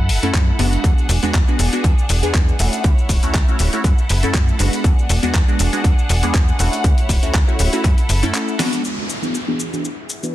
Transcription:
Already playing: fm bass F#2, violin section E4 A4 F#5
0.09 fm bass F#1, open hi-hat
0.22 fm bass F#2, analog polysynth A3 C#4 E4 A4, closed hi-hat, tambourine
0.33 fm bass F#2, kick, clap, closed hi-hat, tambourine
0.48 tambourine
0.59 fm bass F#1, analog polysynth G#3 B3 D4 F#4, open hi-hat
0.73 closed hi-hat, tambourine
0.84 fm bass E2, violin section D4 G#4, kick, closed hi-hat, cabasa
0.98 tambourine, cabasa
1.09 fm bass E1, open hi-hat, cabasa
1.22 fm bass E2, analog polysynth G#3 B3 D4 F#4, closed hi-hat, tambourine, cabasa
1.34 fm bass E2, kick, clap, closed hi-hat, cabasa
1.48 analog polysynth G#3 B3 D4 F#4, tambourine, cabasa
1.59 fm bass E1, open hi-hat, cabasa
1.72 analog polysynth G#3 B3 D4 F#4, closed hi-hat, tambourine, cabasa
1.83 fm bass E2, kick, closed hi-hat, tambourine, cabasa
1.98 tambourine, cabasa
2.09 fm bass E1, open hi-hat, cabasa
2.23 fm bass E2, analog polysynth G#3 B3 D4 G#4, closed hi-hat, tambourine, cabasa
2.34 fm bass E2, kick, clap, closed hi-hat, cabasa
2.48 tambourine, cabasa
2.59 fm bass E1, analog polysynth A3 C#4 E4 F#4, open hi-hat, cabasa
2.73 closed hi-hat, tambourine, cabasa
2.83 fm bass D2, violin section E4 C#5, kick, closed hi-hat, tambourine, cabasa
2.98 tambourine, cabasa
3.09 fm bass D1, kick, open hi-hat, cabasa
3.22 fm bass D2, analog polysynth A3 C#4 E4 F#4, closed hi-hat, tambourine, cabasa
3.34 fm bass D2, kick, clap, closed hi-hat, cabasa
3.48 analog polysynth A3 C#4 E4 F#4, tambourine, cabasa
3.59 fm bass D1, open hi-hat, cabasa
3.73 analog polysynth A3 C#4 E4 F#4, closed hi-hat, tambourine, cabasa
3.84 fm bass F#2, violin section E4 A4 F#5, kick, closed hi-hat, tambourine, cabasa
3.98 tambourine, cabasa
4.09 fm bass F#1, open hi-hat, cabasa
4.23 fm bass F#2, analog polysynth A3 C#4 E4 A4, closed hi-hat, tambourine, cabasa
4.34 fm bass F#2, kick, clap, closed hi-hat, cabasa
4.48 tambourine, cabasa
4.59 fm bass F#1, analog polysynth G#3 B3 D4 F#4, open hi-hat, cabasa
4.73 closed hi-hat, tambourine, cabasa
4.84 fm bass E2, violin section D4 G#4, kick, closed hi-hat, cabasa
4.99 tambourine, cabasa
5.09 fm bass E1, open hi-hat, cabasa
5.23 fm bass E2, analog polysynth G#3 B3 D4 F#4, closed hi-hat, tambourine, cabasa
5.34 fm bass E2, kick, clap, closed hi-hat, cabasa
5.48 analog polysynth G#3 B3 D4 F#4, tambourine, cabasa
5.59 fm bass E1, open hi-hat, cabasa
5.72 analog polysynth G#3 B3 D4 F#4, closed hi-hat, tambourine, cabasa
5.84 fm bass E2, kick, closed hi-hat, tambourine, cabasa
5.98 tambourine, cabasa
6.09 fm bass E1, open hi-hat, cabasa
6.22 fm bass E2, analog polysynth G#3 B3 D4 G#4, closed hi-hat, tambourine, cabasa
6.34 fm bass E2, kick, clap, closed hi-hat, tambourine, cabasa
6.48 tambourine, cabasa
6.59 fm bass E1, analog polysynth A3 C#4 E4 F#4, open hi-hat, cabasa
6.72 closed hi-hat, tambourine, cabasa
6.84 fm bass D2, violin section E4 C#5, kick, closed hi-hat, cabasa
6.98 closed hi-hat, tambourine, cabasa
7.09 fm bass D1, kick, open hi-hat, cabasa
7.22 fm bass D2, analog polysynth A3 C#4 E4 F#4, closed hi-hat, tambourine, cabasa
7.34 fm bass D2, kick, clap, closed hi-hat, cabasa
7.47 analog polysynth A3 C#4 E4 F#4, tambourine, cabasa
7.59 fm bass D1, open hi-hat, cabasa
7.72 analog polysynth A3 C#4 E4 F#4, closed hi-hat, tambourine, cabasa
7.84 fm bass F#2, violin section A4, kick, clap, closed hi-hat, cabasa
7.98 closed hi-hat, tambourine, cabasa
8.09 fm bass F#1, open hi-hat, cabasa
8.22 fm bass F#2, analog polysynth A3 C#4 E4 A4, closed hi-hat, tambourine, cabasa
8.34 clap, closed hi-hat, cabasa
8.48 tambourine, cabasa
8.59 analog polysynth G#3 B3 D4 F#4, snare, open hi-hat, cabasa
8.73 closed hi-hat, tambourine, cabasa
8.84 violin section E4 G#4 E5 F#5, downlifter, cabasa
9.10 cabasa
9.22 analog polysynth E3 B3 D4 F#4 G#4, cabasa
9.35 cabasa
9.48 analog polysynth E3 B3 D4 F#4 G#4
9.60 cabasa
9.73 analog polysynth E3 B3 D4 F#4 G#4, cabasa
9.85 cabasa
10.10 cabasa
10.23 analog polysynth E3 B3 D4 F#4 B4, cabasa

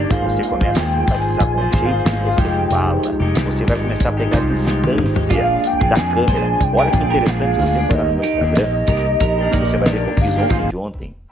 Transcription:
Already playing: synth keys A#3 D#4 G4 A#4, clean electric guitar G4, soft synth lead D5
0.00 clean electric guitar A#3 D4
0.09 picked electric bass G#1, clean electric guitar G#3 A#3 F4 G#4, synth keys A#3 D#4 F4 G#4 C5, soft synth lead F5, kick, closed hi-hat
0.13 clean electric guitar C5
0.43 soft synth lead F5, closed hi-hat
0.60 picked electric bass G#1, clean electric guitar F4 G#4 C5, kick
0.75 picked electric bass D#2, clean electric guitar G#3 A#3 F4 G#4 C5, soft synth lead G5, snare, closed hi-hat
1.07 picked electric bass G#1, clean electric guitar A#3 F4 G#4 C5, kick, closed hi-hat
1.20 soft synth lead G#5
1.40 picked electric bass A#1, kick, closed hi-hat
1.58 clean electric guitar F4 G#4 C5
1.72 picked electric bass G#1, synth keys A#3 D#4 F4 G#4 C5, clean electric guitar A#3 F4 G#4, kick, closed hi-hat
1.76 clean electric guitar C5
1.85 soft synth lead F5
1.90 clean electric guitar G#4 C5
1.94 clean electric guitar F4
2.05 picked electric bass G#1, clean electric guitar G#3 A#3 F4 G#4 C5, soft synth lead F5, snare, closed hi-hat
2.23 clean electric guitar F4 G#4 C5
2.36 picked electric bass F1, clean electric guitar F3 G#3 D#4 G4, synth keys G#3 D#4 F4 G4 C5, soft synth lead G5, kick, closed hi-hat
2.70 picked electric bass F1, closed hi-hat
3.03 closed hi-hat
3.20 picked electric bass F1, clean electric guitar G#3 D#4 G4
3.35 picked electric bass C2, clean electric guitar F3 G#3 D#4 G4, snare, closed hi-hat
3.66 picked electric bass G#1, clean electric guitar F3 G#3 D#4, kick, snare, closed hi-hat
3.71 clean electric guitar G4
3.84 clean electric guitar D#4 G4
3.88 clean electric guitar G#3
4.00 picked electric bass G#1, kick, closed hi-hat
4.17 clean electric guitar D#4 G4
4.21 clean electric guitar G#3
4.31 picked electric bass C2, clean electric guitar F3 G#3 D#4, synth keys G#3 D#4 F4 G4 C5, kick, closed hi-hat
4.36 clean electric guitar G4
4.65 clean electric guitar F3 G#3 D#4 G4, snare
4.82 clean electric guitar G#3 D#4 G4, high tom
4.98 picked electric bass G#1, mid tom
5.15 clean electric guitar G#3 D#4 G4, floor tom
5.29 picked electric bass A#1, clean electric guitar A#2 F3 G#3 D4 F4 G#4, synth keys A#3 D4 F4 G#4 D5, kick, closed hi-hat
5.34 soft synth lead F5
5.64 soft synth lead G5, closed hi-hat
5.80 picked electric bass A#1, clean electric guitar D4 F4 G#4, kick
5.84 clean electric guitar G#3
5.95 picked electric bass F2, clean electric guitar A#2 F3 G#3 D4 G#4, soft synth lead G#5, snare, closed hi-hat
6.27 picked electric bass A#1, clean electric guitar F3 G#3 D4 G#4 C5, kick, snare, closed hi-hat
6.60 picked electric bass C2, soft synth lead G5, kick, closed hi-hat
6.77 clean electric guitar D4 G4 G#4 A#4
6.81 clean electric guitar G#3
6.92 picked electric bass A#1, clean electric guitar F3 G#3 D4, synth keys A#3 D4 F4 G#4 C5, kick, closed hi-hat
6.96 clean electric guitar G#4
7.01 synth keys D5
7.10 clean electric guitar G4 A#4
7.25 picked electric bass A#1, clean electric guitar A#2 F3 G#3 D4 F4 G#4, snare, closed hi-hat
7.29 soft synth lead F5
7.42 clean electric guitar G#3 D4 G#4
7.59 picked electric bass D2, open hi-hat
7.75 clean electric guitar G#3 D4 G#4
7.89 picked electric bass D#2, clean electric guitar D#3 A#3 G4, synth keys A#3 D#4 G4 A#4, soft synth lead D#5, kick, closed hi-hat
8.23 clean electric guitar D#4 G4, closed hi-hat
8.41 picked electric bass D#2, clean electric guitar D4 G4
8.45 clean electric guitar A#3
8.55 picked electric bass A#1, clean electric guitar D#3 A#3 G4, snare, closed hi-hat
8.87 picked electric bass C2, clean electric guitar D#3 A#3 G4 A#4, kick, closed hi-hat
8.92 clean electric guitar G4
9.20 picked electric bass A#1, clean electric guitar G4 A#4, kick, closed hi-hat
9.38 clean electric guitar D4 G4
9.42 clean electric guitar A#3
9.51 picked electric bass A#1, clean electric guitar D#3 A#3 A#4 D5, synth keys A#3 D#4 G4 A#4, kick, closed hi-hat
9.57 clean electric guitar G4
9.86 clean electric guitar D#3 A#3 D4 G4, soft synth lead D5, snare, closed hi-hat
10.04 clean electric guitar A#3 D4 G4
10.17 picked electric bass G1, soft synth lead F5, kick, open hi-hat
10.36 clean electric guitar A#3 D4 G4
10.49 picked electric bass G#1, clean electric guitar G#3 A#3 C4 F4 G#4, synth keys A#3 D#4 F4 G#4 C5, kick, closed hi-hat
10.54 clean electric guitar C5

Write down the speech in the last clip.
Você começa a simpatizar com o jeito que você fala. Você vai começar a pegar distância da câmera. Olha que interessante, se você for lá no meu Instagram, você vai ver que eu fiz ontem de ontem